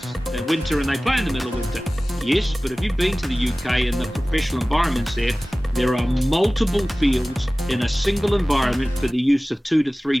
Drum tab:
CC |----------------|x---------------|----------------|----------------|
HH |x-oxx-oxx-oxx-ox|x-oxx-oxx-oxx-ox|x-oxx-oxx-oxx-ox|x-oxx-oxx-oxx-ox|
SH |xxxxxxxxxxxxxxxx|xxxxxxxxxxxxxxxx|xxxxxxxxxxxxxxxx|xxxxxxxxxxxxxxxx|
CP |----x-------x---|------------x---|------------x---|------------x---|
SD |-r-r-----r-r----|-r-r--r--r-r----|-r-r-----r-r----|-r-r-----r-r----|
BD |----------------|o---o---o---o---|o---o---o---o---|o---o---o---o---|

CC |----------------|
HH |x-oxx-oxx-oxx-ox|
SH |xxxxxxxxxxxxxxxx|
CP |------------x---|
SD |-r-r--r--r-r----|
BD |o---o---o---o---|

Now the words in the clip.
uh, winter and they play in the middle of winter. Yes, but if you've been to the UK and the professional environments there, there are multiple fields in a single environment for the use of two to three